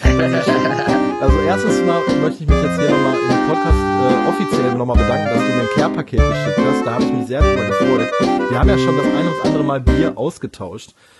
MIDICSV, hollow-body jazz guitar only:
0, 0, Header, 1, 2, 480
1, 0, Start_track
1, 0, Key_signature, -3, "minor"
1, 0, Tempo, 406229
1, 64, Time_signature, 3, 2, 24, 8
1, 4864, Tempo, 410678
1, 12978, End_track
2, 0, Start_track
2, 0, Title_t, "Hollow-body jazz guitar"
2, 0, Program_c, 0, 26
2, 59, Note_on_c, 0, 48, 70
2, 428, Note_off_c, 0, 48, 0
2, 548, Note_on_c, 0, 55, 58
2, 556, Note_on_c, 0, 60, 66
2, 567, Note_on_c, 0, 62, 54
2, 569, Note_on_c, 0, 63, 78
2, 806, Note_off_c, 0, 55, 0
2, 811, Note_off_c, 0, 60, 0
2, 813, Note_off_c, 0, 62, 0
2, 817, Note_off_c, 0, 63, 0
2, 1027, Note_on_c, 0, 55, 53
2, 1038, Note_on_c, 0, 60, 52
2, 1043, Note_on_c, 0, 62, 58
2, 1051, Note_on_c, 0, 63, 52
2, 1286, Note_off_c, 0, 55, 0
2, 1291, Note_off_c, 0, 60, 0
2, 1294, Note_off_c, 0, 62, 0
2, 1298, Note_off_c, 0, 63, 0
2, 1512, Note_on_c, 0, 43, 64
2, 1874, Note_off_c, 0, 43, 0
2, 1974, Note_on_c, 0, 55, 66
2, 1982, Note_on_c, 0, 60, 45
2, 1989, Note_on_c, 0, 62, 57
2, 1999, Note_on_c, 0, 65, 74
2, 2236, Note_off_c, 0, 55, 0
2, 2237, Note_off_c, 0, 60, 0
2, 2243, Note_off_c, 0, 62, 0
2, 2248, Note_off_c, 0, 65, 0
2, 2447, Note_on_c, 0, 55, 54
2, 2452, Note_on_c, 0, 60, 56
2, 2463, Note_on_c, 0, 62, 47
2, 2472, Note_on_c, 0, 65, 62
2, 2709, Note_off_c, 0, 55, 0
2, 2713, Note_off_c, 0, 60, 0
2, 2715, Note_off_c, 0, 62, 0
2, 2722, Note_off_c, 0, 65, 0
2, 2935, Note_on_c, 0, 41, 68
2, 3299, Note_off_c, 0, 41, 0
2, 3393, Note_on_c, 0, 56, 69
2, 3407, Note_on_c, 0, 60, 71
2, 3413, Note_on_c, 0, 63, 55
2, 3421, Note_on_c, 0, 65, 74
2, 3660, Note_off_c, 0, 56, 0
2, 3668, Note_off_c, 0, 60, 0
2, 3671, Note_off_c, 0, 63, 0
2, 3674, Note_off_c, 0, 65, 0
2, 3887, Note_on_c, 0, 56, 65
2, 3896, Note_on_c, 0, 60, 54
2, 3901, Note_on_c, 0, 63, 56
2, 3915, Note_on_c, 0, 65, 72
2, 4149, Note_off_c, 0, 56, 0
2, 4151, Note_off_c, 0, 60, 0
2, 4155, Note_off_c, 0, 63, 0
2, 4162, Note_off_c, 0, 65, 0
2, 4358, Note_on_c, 0, 43, 67
2, 4734, Note_off_c, 0, 43, 0
2, 4834, Note_on_c, 0, 56, 81
2, 4842, Note_on_c, 0, 59, 72
2, 4848, Note_on_c, 0, 65, 71
2, 4856, Note_on_c, 0, 67, 80
2, 5105, Note_off_c, 0, 56, 0
2, 5109, Note_off_c, 0, 59, 0
2, 5112, Note_off_c, 0, 65, 0
2, 5117, Note_off_c, 0, 67, 0
2, 5330, Note_on_c, 0, 56, 53
2, 5344, Note_on_c, 0, 59, 62
2, 5349, Note_on_c, 0, 65, 57
2, 5361, Note_on_c, 0, 67, 64
2, 5603, Note_off_c, 0, 56, 0
2, 5610, Note_off_c, 0, 59, 0
2, 5613, Note_off_c, 0, 65, 0
2, 5616, Note_off_c, 0, 67, 0
2, 5830, Note_on_c, 0, 44, 72
2, 6204, Note_off_c, 0, 44, 0
2, 6300, Note_on_c, 0, 56, 67
2, 6308, Note_on_c, 0, 60, 60
2, 6318, Note_on_c, 0, 63, 57
2, 6327, Note_on_c, 0, 67, 57
2, 6570, Note_off_c, 0, 56, 0
2, 6574, Note_off_c, 0, 60, 0
2, 6580, Note_off_c, 0, 63, 0
2, 6581, Note_off_c, 0, 67, 0
2, 6788, Note_on_c, 0, 56, 58
2, 6794, Note_on_c, 0, 60, 47
2, 6806, Note_on_c, 0, 63, 53
2, 6818, Note_on_c, 0, 67, 63
2, 7049, Note_off_c, 0, 56, 0
2, 7053, Note_off_c, 0, 60, 0
2, 7059, Note_off_c, 0, 63, 0
2, 7065, Note_off_c, 0, 67, 0
2, 7269, Note_on_c, 0, 50, 72
2, 7636, Note_off_c, 0, 50, 0
2, 7735, Note_on_c, 0, 57, 73
2, 7741, Note_on_c, 0, 60, 58
2, 7747, Note_on_c, 0, 62, 56
2, 7758, Note_on_c, 0, 66, 76
2, 8001, Note_off_c, 0, 57, 0
2, 8004, Note_off_c, 0, 60, 0
2, 8007, Note_off_c, 0, 62, 0
2, 8013, Note_off_c, 0, 66, 0
2, 8218, Note_on_c, 0, 57, 54
2, 8224, Note_on_c, 0, 60, 59
2, 8231, Note_on_c, 0, 62, 52
2, 8243, Note_on_c, 0, 66, 61
2, 8478, Note_off_c, 0, 57, 0
2, 8481, Note_off_c, 0, 60, 0
2, 8485, Note_off_c, 0, 62, 0
2, 8491, Note_off_c, 0, 66, 0
2, 8703, Note_on_c, 0, 43, 60
2, 9064, Note_off_c, 0, 43, 0
2, 9169, Note_on_c, 0, 55, 63
2, 9179, Note_on_c, 0, 60, 63
2, 9190, Note_on_c, 0, 62, 52
2, 9193, Note_on_c, 0, 65, 67
2, 9428, Note_off_c, 0, 55, 0
2, 9433, Note_off_c, 0, 60, 0
2, 9435, Note_off_c, 0, 62, 0
2, 9440, Note_off_c, 0, 65, 0
2, 9638, Note_on_c, 0, 55, 60
2, 9647, Note_on_c, 0, 60, 49
2, 9661, Note_on_c, 0, 62, 53
2, 9667, Note_on_c, 0, 65, 60
2, 9900, Note_off_c, 0, 55, 0
2, 9904, Note_off_c, 0, 60, 0
2, 9911, Note_off_c, 0, 62, 0
2, 9914, Note_off_c, 0, 65, 0
2, 10138, Note_on_c, 0, 48, 64
2, 10498, Note_off_c, 0, 48, 0
2, 10608, Note_on_c, 0, 55, 58
2, 10619, Note_on_c, 0, 60, 57
2, 10623, Note_on_c, 0, 62, 57
2, 10633, Note_on_c, 0, 63, 69
2, 10867, Note_off_c, 0, 55, 0
2, 10872, Note_off_c, 0, 62, 0
2, 10873, Note_off_c, 0, 60, 0
2, 10879, Note_off_c, 0, 63, 0
2, 11088, Note_on_c, 0, 55, 60
2, 11099, Note_on_c, 0, 60, 46
2, 11103, Note_on_c, 0, 62, 47
2, 11113, Note_on_c, 0, 63, 73
2, 11354, Note_off_c, 0, 55, 0
2, 11359, Note_off_c, 0, 60, 0
2, 11359, Note_off_c, 0, 62, 0
2, 11366, Note_off_c, 0, 63, 0
2, 11592, Note_on_c, 0, 55, 67
2, 11601, Note_on_c, 0, 60, 60
2, 11602, Note_on_c, 0, 63, 73
2, 11607, Note_on_c, 0, 62, 59
2, 11831, Note_off_c, 0, 55, 0
2, 11833, Note_off_c, 0, 60, 0
2, 11833, Note_off_c, 0, 62, 0
2, 11834, Note_off_c, 0, 63, 0
2, 12978, End_track
0, 0, End_of_file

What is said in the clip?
also erstens mal möchte ich mich jetzt hier nochmal im Podcast äh, offiziell nochmal bedanken, dass du mir ein Care-Paket geschickt hast. Da habe ich mich sehr drüber gefreut. Wir haben ja schon das ein und andere Mal Bier ausgetauscht.